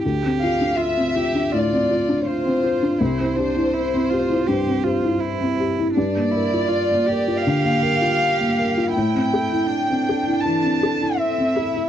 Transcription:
X:1
M:4/4
L:1/16
Q:1/4=81
K:Gdor
V:1 name="Violin section"
z2 f2 e4 d4 c4 | c12- c2 z2 | d8 f8 | g8 a4 e4 |]
V:2 name="Cello"
G4 F2 G2 F4 F4 | E2 D2 E2 F2 G2 F2 E4 | D2 E2 F2 G8- G2 | E4 D8 C2 E2 |]
V:3 name="Felt piano"
D,, C F D2 C F D A,, C F D2 C F D | C,, C G E2 C G E G,, C G E2 C G E | G,, B, B F2 B, B F D, B, B F2 B, B F | A,, C A E2 C A E E, C A E2 C A E |]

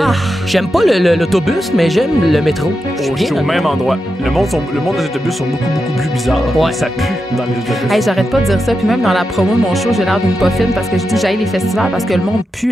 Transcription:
X:1
M:12/8
L:1/8
Q:3/8=116
K:F#
V:1 name="Violin section"
A12- | A12 | B12- | B12 |
A12- | A12 |]
V:2 name="Violin section"
F12- | F12 | F12- | F12 |
F12- | F12 |]
V:3 name="Viola section"
C A, F, A, C z F, A, C A, F, A, | C A, F, A, C z F, A, C A, F, A, | C B, F, B, C z F, B, C B, F, B, | C B, F, B, C z F, B, C B, F, B, |
C A, F, A, C z F, A, C A, F, A, | C A, F, A, C z F, A, C A, F, A, |]
V:4 name="Cello section" clef=bass
F,, F,, F,, F,, F,, z F,, F,, F,, F,, F,, F,, | F,, F,, F,, F,, F,, z F,, F,, F,, F,, F,, F,, | B,, B,, B,, B,, B,, z B,, B,, B,, B,, B,, B,, | B,, B,, B,, B,, B,, z B,, B,, B,, B,, B,, B,, |
F,, F,, F,, F,, F,, z F,, F,, F,, F,, F,, F,, | F,, F,, F,, F,, F,, z F,, F,, F,, F,, F,, F,, |]
V:5 name="Double bass section" clef=bass
F,,, z8 z3 | F,,, z8 z3 | B,,, z8 z3 | B,,, z8 z3 |
F,,, z8 z3 | F,,, z8 z3 |]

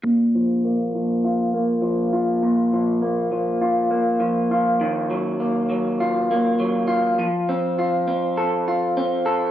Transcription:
X:1
M:4/4
L:1/8
Q:"Swing 16ths" 1/4=101
K:Eblyd
V:1 name="Clean electric guitar"
B,, F, B, F, F B, F, F | B,, F, B, F, F B, F, F | E, _G, B, G, F B, G, F | F, C F C A F C A |]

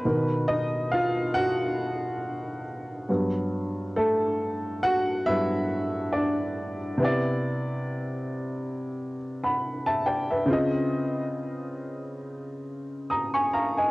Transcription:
X:1
M:4/4
L:1/16
Q:"Swing 16ths" 1/4=69
K:Clyd
V:1 name="Upright piano"
[B,B]2 [^D^d]2 [=F=f]2 [^F^f]6 z4 | z2 [A,A]4 [Ff]2 [Ee]4 [Dd]3 z | z8 z3 [fb]2 [ea] [dg] [Be]- | [Be] z8 z3 [_b_e'] [_a_d'] [=fb] [_ea] |]
V:2 name="Upright piano"
[B,,^D,^A]2 z12 [G,,F,B,]2- | [G,,F,B,]8 [G,,F,B,]2 z6 | [C,B,Ed]16 | [_D,C=F_e]12- [D,CFe]2 z2 |]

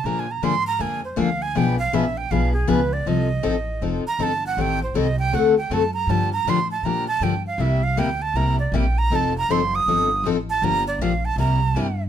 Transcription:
X:1
M:4/4
L:1/16
Q:"Swing" 1/4=159
K:Fmix
V:1 name="Flute"
(3b2 _a2 b2 c'2 b2 a2 c2 f2 a2 | g2 f2 =e2 g2 f2 ^G2 =B2 d2 | e8 z2 b2 a2 _g2 | g2 c2 e2 g2 ^f2 g2 a2 b2 |
a2 b2 c'2 a2 b2 a2 g2 f2 | =e2 f2 g2 a2 b2 d2 g2 b2 | a2 b2 c'2 e'6 z2 a2 | b2 d2 f2 a2 b6- b z |]
V:2 name="Steel-string acoustic guitar"
[D,F,B,D_A]2 z2 [D,F,B,DA] z3 [D,F,B,DA]2 z2 [D,F,B,DA] z3 | [=B,,F,=B,D^G=B]2 z2 [B,,F,B,DGB] z3 [B,,F,B,DGB]2 z2 [B,,F,B,DGB] z3 | [F,CEA]2 z2 [F,CEA] z3 [F,CEA]2 z2 [F,CEA] z3 | [E,G,CGA]2 z2 [E,G,CGA] z3 [D,A,C^FA]2 z2 [D,A,CFA] z3 |
[D,F,B,DG]2 z2 [D,F,B,DG] z3 [D,F,B,DG]2 z2 [D,F,B,DG] z3 | [C,G,B,=EG]2 z2 [C,G,B,EG] z3 [C,G,B,EG]2 z2 [C,G,B,EG] z3 | [F,CEA]2 z2 [F,CEA] z3 [F,CEA]2 z2 [F,CEA] z3 | [D,F,B,DG]2 z2 [D,F,B,DG] z3 [C,G,B,=EG]2 z2 [C,G,B,EG] z3 |]
V:3 name="Upright bass" clef=bass
B,,4 _A,,4 F,,4 D,,4 | =B,,,4 _B,,,4 =B,,,4 _D,,4 | C,,4 A,,,4 F,,,2 z2 G,,,4 | A,,,4 C,,4 D,,4 ^F,,4 |
G,,4 A,,4 B,,4 G,,4 | C,,4 D,,4 C,,4 B,,,4 | F,,,4 _G,,,4 =G,,,4 A,,,4 | G,,,4 B,,,4 C,,4 G,,4 |]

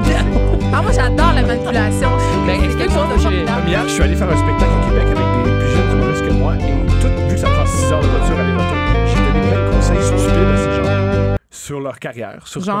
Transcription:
X:1
M:4/4
L:1/8
Q:1/4=105
K:Gmix
V:1 name="Tenor saxophone"
F z6 E- | E G E G2 G z E- | E G E G2 G z2 | z2 (3d ^c =c (3G F G (3F D _B, |
(3D _B, G, (3F, G, G,- G,4 |]
V:2 name="Twelve-string acoustic guitar"
[G,,D,G,B,DG] [G,B,DG] [G,B,DG] [G,B,DG] [G,,D,G,B,DG] [G,B,DG] [G,B,DG] [G,B,DG] | [D,G,DGA] [DGA] [G,DGA] [DGA] [D,G,DGA] [DGA] [G,DGA] [DGA] | [G,,D,G,B,DG] [G,B,DG] [G,B,DG] [G,B,DG] [G,,D,G,B,DG] [G,B,DG] [G,B,DG] [CFA] | [F,CFA] [CFA] [F,CFA] [CFA] [F,CFA] [CFA] [F,CFA] [CFA] |
[G,,D,G,B,DG] [G,B,DG] [G,B,DG] [G,B,DG] [G,,D,G,B,DG] [G,B,DG] [G,B,DG] [G,B,DG] |]
V:3 name="Upright bass" clef=bass
G,,, G,,, G,,, G,,, G,,, D,, G,,, G,,, | D,, D,, D,, D,, D,, D, D,, ^F,,, | G,,, G,,, G,,, G,,, G,,, D,, G,,, F,,, | F,,, F,,, F,,, F,,, F,,, F,, F,,, A,,, |
G,,, G,,, G,,, G,,, G,,, D,, G,,, G,,, |]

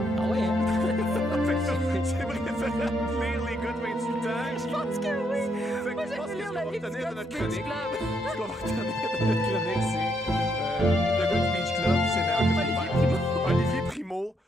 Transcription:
X:1
M:3/4
L:1/8
Q:1/4=53
K:Am
V:1 name="Violin section"
f6 | e6 | c2 a2 g2 | f4 c2 |]
V:2 name="Violin section"
A2 d c _B2 | _B2 ^G2 z2 | A2 c B c2 | d c A2 G A |]
V:3 name="Viola section"
c4 [_Bd]2 | B6 | [A,E] [A,E] [A,E] [A,E] [A,E] [A,E] | [A,F] [A,F] [A,F] [A,F] [A,F] [A,F] |]
V:4 name="Cello section" clef=bass
A,2 D C _B,2 | _B,2 ^G,2 z2 | A,, A,, A,, A,, A,, A,, | F,, F,, F,, F,, F,, F,, |]
V:5 name="Double bass section" clef=bass
F,,4 D,,2 | E,,6 | A,,, A,,, A,,, A,,, A,,, A,,, | F,,, F,,, F,,, F,,, F,,, F,,, |]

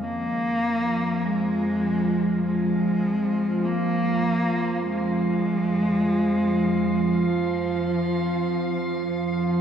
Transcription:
X:1
M:4/4
L:1/8
Q:1/4=50
K:Fm
V:1 name="Synth drone"
F8- | F8 |]
V:2 name="Cello" clef=bass
B,2 A,2 A,2 B,2 | A,4 F,3 F, |]
V:3 name="Synth drone" clef=bass
[F,,F,]8- | [F,,F,]8 |]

